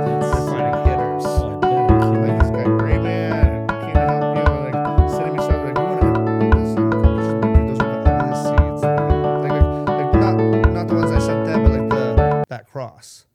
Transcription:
0.00 0.57 D3 medium
0.00 1.16 A3 medium
0.00 1.12 A4 medium
0.00 0.27 C#5 medium
0.00 0.65 F#5 medium
0.06 0.85 F#4 medium
0.21 0.72 D4 medium
0.33 calabash thump medium
0.33 calabash click medium
0.47 2.04 E4 medium
0.59 1.93 D3 medium
0.59 calabash click soft
0.73 1.24 D4 medium
0.73 calabash click soft
0.85 1.62 F#4 medium
0.85 calabash thump medium
0.98 1.76 B4 medium
1.11 calabash click soft
1.24 2.20 D4 medium
1.24 calabash click soft
1.37 calabash thump medium
1.62 3.09 F#4 medium
1.62 calabash click medium
1.77 2.54 B4 medium
1.89 2.64 A2 medium
1.89 2.92 E5 medium
1.89 calabash thump medium
2.02 calabash click soft
2.14 3.29 C#5 medium
2.29 3.30 A3 medium
2.40 calabash thump medium
2.40 calabash click medium
2.54 3.77 B4 medium
2.54 calabash click soft
2.65 4.00 A2 medium
2.79 3.95 A4 medium
2.79 calabash click soft
2.91 3.68 C#4 medium
2.91 calabash thump medium
3.05 3.82 F#5 medium
3.31 5.30 A3 medium
3.31 calabash click soft
3.42 3.68 C#5 medium
3.42 calabash thump medium
3.42 calabash click soft
3.69 4.01 C#4 medium
3.69 4.27 C#5 medium
3.69 calabash click medium
3.83 4.79 F#5 medium
3.95 4.72 D3 medium
3.95 5.27 A4 medium
3.95 calabash thump medium
4.09 calabash click medium
4.21 4.35 D4 medium
4.36 5.12 D4 medium
4.46 calabash thump medium
4.46 calabash click medium
4.73 6.06 D3 medium
4.73 calabash click soft
4.85 6.44 E4 medium
4.85 calabash click medium
4.98 5.75 F#4 medium
4.98 calabash thump medium
5.12 5.37 D4 medium
5.24 calabash click soft
5.38 5.76 D4 medium
5.38 calabash click medium
5.50 6.26 A4 medium
5.50 calabash thump medium
5.76 7.09 D4 medium
5.76 7.22 F#4 medium
5.76 calabash click medium
6.01 6.76 A2 medium
6.01 7.04 E5 medium
6.01 calabash thump medium
6.15 calabash click medium
6.27 7.17 A4 medium
6.41 7.42 A3 medium
6.52 calabash thump medium
6.52 calabash click medium
6.77 8.12 A2 medium
6.77 calabash click soft
6.92 8.15 B4 medium
6.92 calabash click medium
7.03 7.80 C#4 medium
7.03 calabash thump medium
7.18 7.80 A4 medium
7.30 calabash click soft
7.42 9.42 A3 medium
7.42 calabash click medium
7.54 8.58 E5 medium
7.54 calabash thump medium
7.80 8.12 C#4 medium
7.80 8.05 A4 medium
7.80 calabash click medium
8.05 8.81 D3 medium
8.05 9.37 A4 medium
8.05 calabash thump medium
8.20 calabash click medium
8.31 8.44 D4 medium
8.45 9.23 D4 medium
8.58 calabash thump medium
8.58 calabash click medium
8.83 10.17 D3 medium
8.83 calabash click soft
8.97 10.54 E4 medium
8.97 calabash click soft
9.10 9.87 F#4 medium
9.10 calabash thump medium
9.24 9.49 D4 medium
9.35 calabash click soft
9.49 9.87 D4 medium
9.49 calabash click soft
9.61 calabash thump medium
9.87 11.22 D4 medium
9.87 11.34 F#4 medium
9.87 calabash click medium
10.13 10.89 A2 medium
10.13 11.17 E5 medium
10.13 calabash thump medium
10.27 calabash click soft
10.39 11.29 A4 medium
10.53 11.54 A3 medium
10.64 calabash thump medium
10.64 calabash click medium
10.89 12.23 A2 medium
10.89 calabash click soft
11.03 12.27 B4 medium
11.03 calabash click medium
11.15 11.92 C#4 medium
11.15 calabash thump medium
11.15 calabash click soft
11.29 11.92 A4 medium
11.42 calabash click soft
11.54 12.44 A3 medium
11.54 calabash click soft
11.66 12.44 E5 medium
11.66 calabash thump medium
11.66 calabash click soft
11.80 calabash click soft
11.91 12.24 C#4 medium
11.91 12.17 A4 medium
11.91 calabash click medium
12.17 12.44 D3 loud
12.17 12.44 A4 medium
12.17 calabash thump medium
12.31 calabash click medium

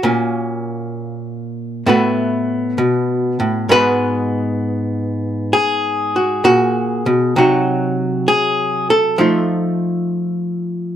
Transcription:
0.00 1.83 A#2 medium
0.00 1.83 A#3 soft
0.00 1.87 F#4 medium
0.05 1.83 C#4 soft
1.86 2.78 A2 medium
1.86 3.66 A3 soft
1.86 3.70 B3 soft
1.86 3.72 F#4 soft
1.86 3.67 B4 soft
2.78 3.39 B2 medium
3.40 3.69 A2 medium
3.69 6.44 G#2 medium
3.69 7.32 G#3 soft
3.69 6.15 B3 soft
3.69 6.15 F#4 soft
3.69 5.53 B4 loud
5.53 7.36 G#4 medium
6.16 6.44 F#4 soft
6.44 7.06 A#2 medium
6.44 7.36 F#4 medium
7.06 7.36 B2 medium
7.36 9.16 C3 medium
7.36 9.18 F#3 soft
7.36 9.16 D#4 soft
7.36 9.20 F#4 medium
8.28 8.89 G#4 medium
8.90 10.96 A4 medium
9.18 10.96 F3 medium
9.18 10.96 A3 soft
9.18 10.96 D#4 soft
9.18 10.96 F4 soft

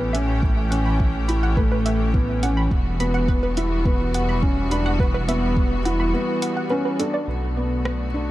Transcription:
0.00 2.68 A1 medium
0.00 2.67 E3 medium
0.00 2.67 A3 medium
0.00 0.11 B3 medium
0.00 2.67 C#4 medium
0.00 2.67 G4 medium
0.13 0.39 C#4 medium
0.13 0.19 E5 medium
0.13 closed hi-hat medium
0.43 kick medium
0.71 1.21 C#4 medium
0.71 0.79 F#5 medium
0.71 closed hi-hat medium
0.86 0.91 B5 medium
1.00 kick medium
1.28 1.54 E4 medium
1.28 1.34 B5 medium
1.28 closed hi-hat medium
1.43 1.48 F#5 medium
1.57 2.07 A3 medium
1.57 1.63 B4 medium
1.57 kick medium
1.72 1.77 B4 medium
1.86 1.91 E5 medium
1.86 closed hi-hat medium
2.14 2.39 B3 medium
2.14 kick medium
2.43 2.68 C#4 medium
2.43 2.51 F#5 medium
2.43 closed hi-hat medium
2.57 2.63 B5 medium
2.71 6.14 E1 medium
2.71 7.25 E3 medium
2.71 7.25 G3 medium
2.71 7.25 B3 medium
2.71 7.25 F#4 medium
2.71 kick medium
3.00 3.50 B3 medium
3.00 3.05 B5 medium
3.00 closed hi-hat medium
3.14 3.20 F#5 medium
3.28 3.34 B4 loud
3.28 kick medium
3.43 3.48 B4 medium
3.57 3.82 E4 medium
3.57 3.63 E5 medium
3.57 closed hi-hat medium
3.85 4.36 B3 medium
3.85 kick loud
4.14 4.23 F#5 medium
4.14 closed hi-hat medium
4.29 4.34 B5 medium
4.43 4.68 C#4 medium
4.43 kick medium
4.71 4.96 D4 medium
4.71 4.77 B5 medium
4.71 closed hi-hat medium
4.86 4.91 F#5 loud
5.00 5.06 B4 medium
5.00 kick medium
5.14 5.20 B4 medium
5.28 5.78 B3 medium
5.28 5.34 E5 medium
5.28 closed hi-hat medium
5.57 kick medium
5.85 6.11 E4 medium
5.85 5.94 F#5 medium
5.85 closed hi-hat medium
6.00 6.05 B5 medium
6.14 6.64 B3 medium
6.42 6.48 F#5 medium
6.42 closed hi-hat medium
6.57 6.62 F#5 medium
6.70 6.96 C#4 medium
6.70 6.76 B4 medium
6.85 6.89 B4 medium
6.99 7.25 D4 medium
6.99 7.03 A4 medium
6.99 closed hi-hat medium
7.14 7.17 D5 medium
7.27 8.30 B1 medium
7.27 8.30 D3 medium
7.27 8.30 A3 medium
7.27 8.30 B3 medium
7.27 8.30 F#4 medium
7.57 8.07 B3 medium
7.85 cross-stick medium
8.14 8.30 D4 medium

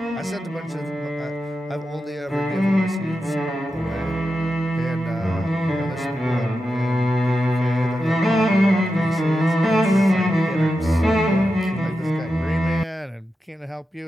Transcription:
0.00 0.22 A#3 medium
0.23 0.48 F#3 medium
0.48 0.74 E3 medium
0.73 2.02 D3 medium
2.30 2.52 D3 medium
2.54 2.78 G3 medium
2.77 3.01 F#3 medium
3.01 3.25 E3 medium
3.24 3.48 D3 medium
3.48 3.72 C#3 medium
3.72 4.40 C#2 medium
3.72 5.17 E3 medium
5.21 5.44 F#2 medium
5.44 5.68 E3 medium
5.69 5.92 D3 medium
5.93 6.16 C#3 medium
6.16 6.39 B2 medium
6.39 6.62 A2 medium
6.61 7.98 B2 medium
8.01 8.24 E3 loud
8.24 8.47 A3 medium
8.48 8.71 G3 medium
8.71 8.94 F#3 medium
8.93 9.16 E3 medium
9.18 9.40 D#3 medium
9.41 9.63 E3 loud
9.64 9.86 A3 medium
9.85 10.08 G3 medium
10.09 10.32 F#3 medium
10.32 10.55 E3 medium
10.55 10.78 D#3 medium
10.80 11.03 E2 medium
11.03 11.27 A3 medium
11.27 11.51 G3 medium
11.52 11.76 F#3 medium
11.77 11.85 E3 medium
12.01 12.25 D#3 medium
12.26 12.83 E2 medium
12.26 12.83 E3 medium

